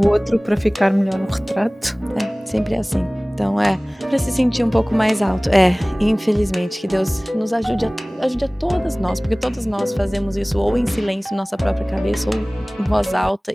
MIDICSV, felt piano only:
0, 0, Header, 1, 2, 480
1, 0, Start_track
1, 0, Tempo, 722892
1, 19, Time_signature, 4, 2, 24, 8
1, 8827, End_track
2, 0, Start_track
2, 0, Title_t, "Felt piano"
2, 0, Program_c, 0, 0
2, 0, Control_c, 0, 64, 127
2, 8, Note_on_c, 0, 47, 88
2, 17, Note_on_c, 0, 57, 81
2, 25, Note_on_c, 0, 62, 75
2, 27, Control_c, 0, 64, 0
2, 33, Note_on_c, 0, 73, 94
2, 158, Control_c, 0, 64, 127
2, 677, Note_off_c, 0, 47, 0
2, 681, Note_off_c, 0, 57, 0
2, 685, Note_off_c, 0, 62, 0
2, 689, Note_off_c, 0, 73, 0
2, 729, Note_on_c, 0, 47, 68
2, 737, Note_on_c, 0, 57, 64
2, 745, Note_on_c, 0, 61, 49
2, 753, Note_on_c, 0, 73, 79
2, 785, Note_off_c, 0, 61, 0
2, 788, Note_on_c, 0, 62, 63
2, 1286, Note_off_c, 0, 47, 0
2, 1291, Note_off_c, 0, 57, 0
2, 1299, Note_off_c, 0, 73, 0
2, 1316, Note_off_c, 0, 62, 0
2, 1327, Note_on_c, 0, 47, 69
2, 1336, Note_on_c, 0, 57, 63
2, 1343, Note_on_c, 0, 62, 66
2, 1352, Note_on_c, 0, 70, 60
2, 1388, Note_off_c, 0, 70, 0
2, 1395, Note_on_c, 0, 71, 76
2, 1885, Note_off_c, 0, 47, 0
2, 1890, Note_off_c, 0, 57, 0
2, 1894, Note_off_c, 0, 62, 0
2, 1919, Note_off_c, 0, 71, 0
2, 1928, Note_on_c, 0, 48, 73
2, 1937, Note_on_c, 0, 58, 72
2, 1944, Note_on_c, 0, 63, 68
2, 1946, Control_c, 0, 64, 0
2, 1952, Note_on_c, 0, 75, 87
2, 2075, Control_c, 0, 64, 127
2, 2597, Note_off_c, 0, 48, 0
2, 2601, Note_off_c, 0, 58, 0
2, 2605, Note_off_c, 0, 63, 0
2, 2609, Note_off_c, 0, 75, 0
2, 2649, Note_on_c, 0, 48, 83
2, 2656, Note_on_c, 0, 58, 74
2, 2665, Note_on_c, 0, 63, 77
2, 2673, Note_on_c, 0, 74, 90
2, 3206, Note_off_c, 0, 48, 0
2, 3210, Note_off_c, 0, 58, 0
2, 3215, Note_off_c, 0, 63, 0
2, 3219, Note_off_c, 0, 74, 0
2, 3249, Note_on_c, 0, 48, 84
2, 3257, Note_on_c, 0, 58, 76
2, 3265, Note_on_c, 0, 63, 74
2, 3274, Note_on_c, 0, 74, 91
2, 3382, Note_on_c, 0, 75, 65
2, 3386, Note_off_c, 0, 74, 0
2, 3386, Note_on_c, 0, 67, 55
2, 3494, Note_off_c, 0, 75, 0
2, 3496, Note_off_c, 0, 67, 0
2, 3503, Note_on_c, 0, 77, 68
2, 3507, Note_on_c, 0, 69, 60
2, 3729, Note_off_c, 0, 77, 0
2, 3731, Note_off_c, 0, 69, 0
2, 3741, Note_on_c, 0, 79, 63
2, 3746, Note_on_c, 0, 70, 52
2, 3806, Note_off_c, 0, 48, 0
2, 3811, Note_off_c, 0, 58, 0
2, 3815, Note_off_c, 0, 63, 0
2, 3849, Note_on_c, 0, 52, 91
2, 3857, Note_on_c, 0, 62, 84
2, 3866, Note_on_c, 0, 66, 86
2, 3868, Control_c, 0, 64, 0
2, 3873, Note_on_c, 0, 67, 97
2, 3968, Note_off_c, 0, 79, 0
2, 3970, Note_off_c, 0, 70, 0
2, 3995, Control_c, 0, 64, 127
2, 4517, Note_off_c, 0, 52, 0
2, 4521, Note_off_c, 0, 62, 0
2, 4525, Note_off_c, 0, 66, 0
2, 4529, Note_off_c, 0, 67, 0
2, 4568, Note_on_c, 0, 52, 68
2, 4576, Note_on_c, 0, 62, 63
2, 4585, Note_on_c, 0, 66, 63
2, 4593, Note_on_c, 0, 67, 76
2, 5126, Note_off_c, 0, 52, 0
2, 5130, Note_off_c, 0, 62, 0
2, 5134, Note_off_c, 0, 66, 0
2, 5138, Note_off_c, 0, 67, 0
2, 5167, Note_on_c, 0, 52, 70
2, 5175, Note_on_c, 0, 62, 64
2, 5184, Note_on_c, 0, 66, 64
2, 5191, Note_on_c, 0, 67, 77
2, 5726, Note_off_c, 0, 52, 0
2, 5729, Note_off_c, 0, 62, 0
2, 5734, Note_off_c, 0, 66, 0
2, 5738, Note_off_c, 0, 67, 0
2, 5766, Note_on_c, 0, 45, 74
2, 5775, Note_on_c, 0, 55, 68
2, 5782, Note_on_c, 0, 60, 70
2, 5787, Control_c, 0, 64, 0
2, 5790, Note_on_c, 0, 69, 66
2, 5828, Note_off_c, 0, 69, 0
2, 5834, Note_on_c, 0, 72, 81
2, 5911, Control_c, 0, 64, 127
2, 6436, Note_off_c, 0, 45, 0
2, 6440, Note_off_c, 0, 55, 0
2, 6444, Note_off_c, 0, 60, 0
2, 6469, Note_off_c, 0, 72, 0
2, 6487, Note_on_c, 0, 45, 63
2, 6495, Note_on_c, 0, 55, 62
2, 6504, Note_on_c, 0, 60, 61
2, 6512, Note_on_c, 0, 71, 74
2, 7046, Note_off_c, 0, 45, 0
2, 7049, Note_off_c, 0, 55, 0
2, 7054, Note_off_c, 0, 60, 0
2, 7058, Note_off_c, 0, 71, 0
2, 7087, Note_on_c, 0, 45, 84
2, 7095, Note_on_c, 0, 55, 77
2, 7104, Note_on_c, 0, 60, 73
2, 7112, Note_on_c, 0, 71, 89
2, 7213, Note_off_c, 0, 45, 0
2, 7217, Note_off_c, 0, 55, 0
2, 7221, Note_off_c, 0, 60, 0
2, 7225, Note_off_c, 0, 71, 0
2, 7227, Control_c, 0, 64, 0
2, 7686, Note_on_c, 0, 47, 78
2, 7695, Note_on_c, 0, 57, 74
2, 7702, Note_on_c, 0, 62, 72
2, 7711, Note_on_c, 0, 73, 85
2, 7838, Control_c, 0, 64, 127
2, 7913, Note_off_c, 0, 47, 0
2, 7918, Note_off_c, 0, 57, 0
2, 7922, Note_off_c, 0, 62, 0
2, 7926, Note_off_c, 0, 73, 0
2, 7928, Note_on_c, 0, 47, 65
2, 7936, Note_on_c, 0, 57, 65
2, 7944, Note_on_c, 0, 62, 64
2, 7953, Note_on_c, 0, 69, 73
2, 8818, Note_off_c, 0, 47, 0
2, 8821, Note_off_c, 0, 57, 0
2, 8826, Note_off_c, 0, 62, 0
2, 8827, Note_off_c, 0, 69, 0
2, 8827, End_track
0, 0, End_of_file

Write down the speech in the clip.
outro para ficar melhor no retrato. É, sempre é assim. Então, é, para se sentir um pouco mais alto. É, infelizmente, que Deus nos ajude a, ajude a todas nós, porque todas nós fazemos isso ou em silêncio, na nossa própria cabeça, ou em voz alta,